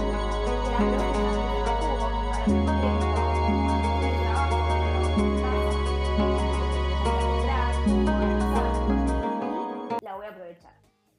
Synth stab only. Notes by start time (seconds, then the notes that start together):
Already playing: G#3 C#4 F#4
0.78 G#3 C#4
0.82 F#4
2.46 G#3 C#4
2.51 F#4
3.48 G#3 C#4
3.52 F#4
5.16 G#3 C#4 F#4
6.17 G#3 C#4
6.21 F#4
7.86 G#3 C#4
7.90 F#4
8.87 G#3 C#4
8.91 F5